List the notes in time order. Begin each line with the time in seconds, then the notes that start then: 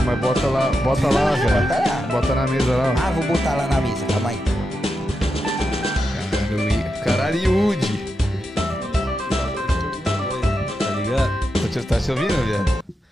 0.00 G1 G2 D3 G3 B3 D4 G4 G5
0.22 G2 D3 G3 B3 D4 G4 D5, muted upright bass stroke, snare, closed hi-hat
0.34 G1 G2 D3 E3 G3 B3 D4 G4 E5, snare, closed hi-hat
0.59 G2 D3 G3 B3 D4 G4 D5, muted upright bass stroke, snare, closed hi-hat
0.72 B1 G2 D3 G3 B3 D4 G4, kick, closed hi-hat
0.97 G2 D3 G3 B3 D4 G4, muted upright bass stroke, closed hi-hat
1.11 G1 G2 D3 E3 G3 B3 D4 G4, snare, closed hi-hat
1.34 G2 D3 G3 B3 D4 G4 A5, closed hi-hat
1.47 F1 F2 C3 F3 C4 F4 A4 G5, kick, closed hi-hat
1.71 F2 C3 C4 F4 A4 F#5, muted upright bass stroke, closed hi-hat
1.84 D2 F2 D3 F3 C4 F4 A4 F5, snare, closed hi-hat
2.09 C2 F2 C3 C4 F4 A4 E5, closed hi-hat
2.21 C2 F2 C3 F3 C4 F4 A4 D5, kick, snare, closed hi-hat
2.47 F2 C3 C4 F4 A4 C5, muted upright bass stroke, closed hi-hat
2.59 B1 F2 D3 F3 C4 F4 A4, snare, closed hi-hat
2.83 F2 C3 C4 F4 G4 A4, closed hi-hat
2.97 C2 C3 G3 C4 E4 G4, kick, closed hi-hat
3.21 C3 G3 C4 D4 E4 G4, muted upright bass stroke, closed hi-hat
3.34 C2 C3 G3 A3 C4 E4 G4, snare, closed hi-hat
3.58 C3 G3 C4 E4 G4, closed hi-hat
3.71 E2 C3 G3 C4 E4 G4, kick, closed hi-hat
3.95 C3 G3 C4 E4 G4, muted upright bass stroke, closed hi-hat
4.09 G2 C3 G3 A3 C4 E4 G4, snare, closed hi-hat
4.32 C3 G3 C4 E4 G4, muted upright bass stroke, closed hi-hat
4.45 G1 G2 D3 G3 B3 D4 G4, kick, closed hi-hat
4.70 G2 D3 G3 B3 D4 G4, closed hi-hat
4.83 E2 G2 D3 E3 G3 B3 D4 G4, snare, closed hi-hat
5.08 D2 G2 D3 G3 B3 D4 G4, snare, closed hi-hat
5.20 D2 G2 D3 G3 B3 D4 G4, kick, snare
5.34 snare
5.44 G2 D3 G3 B3 D4 G4 A5, muted upright bass stroke, snare
5.57 B1 G2 D3 E3 G3 B3 D4 G4 G5, snare
5.71 snare
5.82 G2 D3 G3 B3 D4 G4 G5, muted upright bass stroke, snare
5.95 C2 C3 G3 C4 E4 G4, kick, crash
6.19 C4 E4 G4, snare, closed hi-hat
6.32 C2 C3 G3 C4 E4 G4 C5, snare, closed hi-hat
6.56 C4 E4 G4 D5, muted upright bass stroke, snare, closed hi-hat
6.69 E2 G3 C4 E4 G4 E5, kick, snare, closed hi-hat
6.93 C4 E4 G4, muted upright bass stroke, closed hi-hat
7.07 G2 C3 G3 C4 E4 G4 D5, snare, closed hi-hat
7.31 C4 E4 G4 C5, muted upright bass stroke, closed hi-hat
7.45 G2 C3 G3 C4 E4 G4 C5, kick, closed hi-hat
7.69 C4 E4 G4, muted upright bass stroke, closed hi-hat
7.82 A2 C3 G3 C4 E4 G4, snare, closed hi-hat
8.05 G2 C4 E4 G4, closed hi-hat
8.19 G2 G3 C4 E4 G4, kick, snare, closed hi-hat
8.43 C4 E4 G4, muted upright bass stroke, closed hi-hat
8.56 E2 C3 G3 C4 E4 G4 E5, snare, closed hi-hat
8.70 D5
8.80 C4 E4 G4 C5, muted upright bass stroke, closed hi-hat
8.93 C2 C3 G3 C4 E4 G4 E5, kick, closed hi-hat
9.07 D5
9.18 C4 E4 G4 C5, closed hi-hat
9.30 C2 C3 G3 C4 E4 G4 E5, snare, closed hi-hat
9.44 D5
9.54 C4 E4 G4 C5, closed hi-hat
9.67 E2 G3 C4 E4 G4 C5, kick, snare, closed hi-hat
9.92 C4 E4 G4, muted upright bass stroke, closed hi-hat
10.05 G2 C3 G3 C4 E4 G4 E5, snare, closed hi-hat
10.19 D5
10.29 C4 E4 G4 C5, muted upright bass stroke, closed hi-hat
10.42 G2 C3 G3 C4 E4 G4 E5, kick, closed hi-hat
10.57 D5
10.67 C4 E4 G4 C5, muted upright bass stroke, snare, closed hi-hat
10.80 A2 C3 G3 C4 E4 G4 E5, snare, closed hi-hat
10.94 D5
11.04 G2 C4 E4 G4 C5, closed hi-hat
11.17 G2 G3 C4 E4 G4 C5, kick, closed hi-hat
11.41 C4 E4 G4, kick, closed hi-hat
11.54 E2 C3 G3 C4 E4 G4, snare, closed hi-hat
11.79 C4 E4 G4, muted upright bass stroke, closed hi-hat
11.92 F1 F3 C4 F4 A4, kick, closed hi-hat
12.16 C4 F4 A4 D#5, closed hi-hat
12.29 F1 F3 C4 F4 A4 C5, snare, closed hi-hat
12.53 C4 F4 A4, closed hi-hat
12.67 A1 F3 C4 F4 A4 C5, kick, closed hi-hat